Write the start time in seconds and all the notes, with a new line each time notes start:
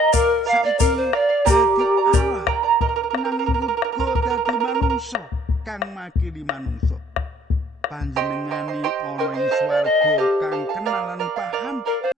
Already playing: A#4 D#5 A#5
0.12 A#4 D5 F5, bombo low, shaker
0.46 A#4 D5 F5
0.63 D5 F5
0.79 A#4 D5 F5, bombo low, shaker
0.97 C5
1.13 A#4 D5 F5, bombo rim
1.29 D5 F5
1.45 G4 A#4 D5 G5 A#5, bombo low, shaker
1.79 A#4 D5 G5 A#5
1.97 A#4 D5 A#5
2.13 G4 A#4 D5 G5 A#5, bombo low, shaker
2.47 A#4 D5 G5 A#5, bombo rim, bombo low
2.63 A#4 D5 A#5
2.81 A#4 D#5, bombo low
2.89 A#4
2.96 A#4
3.03 A#4
3.10 A#4
3.15 A#4, bombo rim
3.25 A#4
3.32 A#4
3.39 A#4
3.46 A#4, bombo low
3.54 A#4
3.62 A#4
3.68 A#4
3.77 A#4
3.82 A#4, bombo rim
3.92 A#4
3.99 A#4, bombo low
4.07 A#4
4.15 A#4, bombo low
4.22 A#4
4.30 A#4
4.37 A#4
4.45 A#4, bombo rim
4.53 A#4
4.60 A#4
4.68 A#4
4.75 A#4
4.81 A#4, bombo low
4.90 A#4
5.15 bombo rim
5.32 bombo low
5.49 bombo low
5.82 bombo rim
6.16 bombo low
6.49 bombo rim
6.66 bombo low
6.83 bombo low
7.16 bombo rim, bombo low
7.50 bombo low
7.84 bombo rim
8.01 bombo low
8.16 G4 C5 D#5 G5 C6
8.51 C5 D#5 G5 C6
8.68 C5 D#5 C6
8.84 G4 C5 D#5 G5 C6
9.18 A#4 C5 D#5 G5 C6
9.34 C5 D#5 C6
9.51 A4 C5 D#5 F5 A5
9.69 D5
9.84 A4 C5 D#5 F5 A5
10.01 A4 F5 A5
10.18 G4 A4 C5 D#5 F5 A5
10.52 A4 C5 F5 A5
10.69 A4 F5 A5
10.86 A#4 D5 F5
11.19 A#4 D5 F5
11.36 D5 F5
11.53 A#4 D5 F5
11.86 A#4 D5 F5
12.02 C5 D5 F5